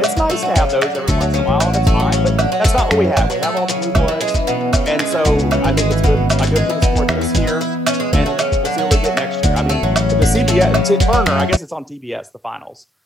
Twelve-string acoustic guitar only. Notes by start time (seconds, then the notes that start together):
0.03 D3
0.16 F#3
0.29 A3
0.42 F#3
0.55 C#3
0.81 D3
0.95 F#3
1.08 A3
1.21 F#3
1.34 C#3
1.60 D3
1.73 F#3
1.87 A3
2.00 F#3
2.12 C#3
2.39 D3
2.52 F#3
2.65 A3
2.78 F#3
2.91 C#3
3.17 D3
3.30 F#3
3.43 A3
3.57 F#3
3.69 C#3
3.95 C#3
4.08 E3
4.21 G#3
4.34 E3
4.47 B2
4.73 C#3
4.86 E3
4.99 G#3
5.12 E3
5.25 B2
5.51 C#3
5.64 E3
5.77 G#3
5.91 E3
6.04 B2
6.29 C#3
6.43 E3
6.56 G#3
6.69 E3
6.82 B2
7.08 C#3
7.21 E3
7.35 G#3
7.47 E4
7.61 E4
7.87 C#4
8.00 G#3
8.13 A3
8.26 F#3
8.39 C#3
8.65 D3
8.78 F#3
8.91 A3
9.04 F#3
9.17 C#3
9.43 D3
9.56 F#3
9.69 A3
9.83 F#3
9.96 C#3
10.22 D3
10.35 F#3
10.48 A3
10.61 F#3
10.74 C#3
11.00 D3
11.13 F#3
11.26 A3
11.39 F#3
11.52 C#3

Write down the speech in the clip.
It's nice to have those every once in a while, and it's fine, but that's not what we have. We have all the blue bloods. And so I think it's good, uh, good for the sport this year, and we'll see what we get next year. I mean, the CBS, to Turner, I guess it's on TBS, the finals,